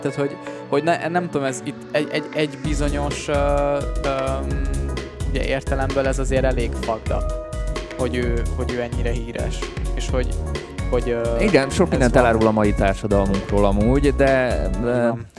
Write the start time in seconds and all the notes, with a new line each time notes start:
Already playing: B2 B3 D4 F#4 A4 C#5 E5 A5, riser
0.00 D4 A4 B4 C#5
0.09 C#5
0.23 D4 A4 B4 C#5
0.47 D4 A4 B4 C#5, finger snap
0.55 D4 A4 B4 C#5
0.78 A4
1.16 D4 A4 B4 C#5
1.48 F#4, finger snap
1.95 D4 A4 B4 C#5
2.18 D4 A4 B4 C#5
2.33 D4 A4 B4 C#5, finger snap
2.64 C#2 E4 G#4 B4 D#5, kick, closed hi-hat, crash, cabasa
2.79 closed hi-hat
2.88 open hi-hat, cabasa
3.02 B1 E4 B4 D#5, cabasa
3.11 snare, closed hi-hat, cabasa
3.34 E2 D#5, finger snap, kick, open hi-hat, cabasa
3.49 C#2, closed hi-hat, cabasa
3.57 E4 B4 D#5, closed hi-hat, cabasa
3.72 E4 B4 D#5
3.80 B4, kick, open hi-hat, cabasa
3.95 G#1 E4 B4 D#5, closed hi-hat, cabasa
4.04 snare, closed hi-hat, cabasa
4.19 E4 B4 D#5, finger snap
4.27 C#2 E4 B4 D#5, open hi-hat, cabasa
4.43 cabasa
4.51 G#4, kick, closed hi-hat, cabasa
4.65 closed hi-hat
4.74 open hi-hat, cabasa
4.89 B1 E4 B4 D#5, cabasa
4.97 snare, closed hi-hat, cabasa
5.20 E2 B4, kick, open hi-hat, cabasa
5.35 C#2, closed hi-hat, cabasa
5.43 A#5, closed hi-hat, cabasa
5.67 C#2 E4 G#4 B4 D#5, kick, open hi-hat, cabasa
5.81 F#2, closed hi-hat, cabasa
5.90 E4 B4 D#5, snare, open hi-hat, cabasa
6.05 E4 B4 D#5, finger snap, kick
6.13 open hi-hat, cabasa
6.28 C#2, cabasa
6.37 C#2 B4, kick, closed hi-hat, cabasa
6.51 closed hi-hat
6.60 open hi-hat, cabasa
6.74 B1 E4 B4 D#5, cabasa
6.83 snare, closed hi-hat, cabasa
7.06 E2 D#5, finger snap, kick, open hi-hat, cabasa
7.21 C#2, closed hi-hat, cabasa
7.30 E4 B4 D#5, closed hi-hat, cabasa
7.44 E4 B4 D#5
7.53 B4, kick, open hi-hat, cabasa
7.67 G#1 E4 B4 D#5, closed hi-hat, cabasa
7.75 snare, closed hi-hat, cabasa
7.91 E4 B4 D#5, finger snap
7.99 D#2 F#3 C#4 F4 F#4 C#5 F5, open hi-hat, cabasa
8.14 cabasa
8.22 C#5, kick, closed hi-hat, cabasa
8.37 closed hi-hat
8.45 open hi-hat, cabasa
8.60 C#2 F4 F#4 C#5, cabasa
8.69 snare, closed hi-hat, cabasa
8.92 F#2 A#4, kick, open hi-hat, cabasa
9.07 D#2, closed hi-hat, cabasa
9.16 closed hi-hat, cabasa
9.39 D#2 F#4, kick, open hi-hat, cabasa
9.54 F4 F#4 C#5, closed hi-hat, cabasa
9.62 snare, open hi-hat, cabasa
9.77 finger snap, kick
9.85 F4 F#4 C#5, open hi-hat, cabasa
10.00 cabasa
10.09 D#2 A#4, kick, closed hi-hat, cabasa
10.23 closed hi-hat
10.32 open hi-hat, cabasa
10.47 C#2 F4 F#4 C#5, cabasa
10.55 snare, closed hi-hat, cabasa
10.78 F#2 C#5, finger snap, kick, open hi-hat, cabasa
10.93 D#2, closed hi-hat, cabasa
11.02 F4 F#4 C#5, closed hi-hat, cabasa
11.16 F4 F#4 C#5
11.25 A#4, kick, open hi-hat, cabasa
11.40 D#1 F4 F#4 C#5, closed hi-hat, cabasa
11.48 snare, closed hi-hat, cabasa
11.63 F4 F#4 C#5, finger snap
11.71 D#2 F4 F#4 C#5, open hi-hat, cabasa
11.86 cabasa
11.94 A#4, kick, closed hi-hat, cabasa
12.09 closed hi-hat
12.18 open hi-hat, cabasa
12.33 C#2 F4 F#4 C#5, cabasa
12.41 snare, closed hi-hat, cabasa
12.64 B1 D4 A4 C#5, kick, open hi-hat, cabasa
12.79 B1, closed hi-hat, cabasa
12.88 closed hi-hat, cabasa
13.11 B1 D4 A4 C#5, kick, open hi-hat, cabasa
13.25 E2, closed hi-hat, cabasa
13.34 D4 A4 C#5, snare, open hi-hat, cabasa
13.49 D4 A4 C#5, finger snap, kick
13.57 open hi-hat, cabasa
13.72 B1, cabasa
13.80 B1 C#5, kick, closed hi-hat, cabasa
13.95 closed hi-hat
14.04 open hi-hat, cabasa
14.19 A1 D4 A4 C#5, cabasa
14.27 snare, closed hi-hat, cabasa
14.50 D2 E5, kick, open hi-hat, cabasa
14.65 B1, closed hi-hat, cabasa
14.74 D4 A4 C#5, closed hi-hat, cabasa
14.88 D4 A4 C#5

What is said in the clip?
tehát hogy, hogy ne, nem tudom, ez itt egy, egy, egy bizonyos uh, um, ugye értelemből ez azért elég fucked up, hogy ő, hogy ő ennyire híres. És hogy, hogy uh, Igen, sok mindent elárul a mai társadalmunkról amúgy, de, de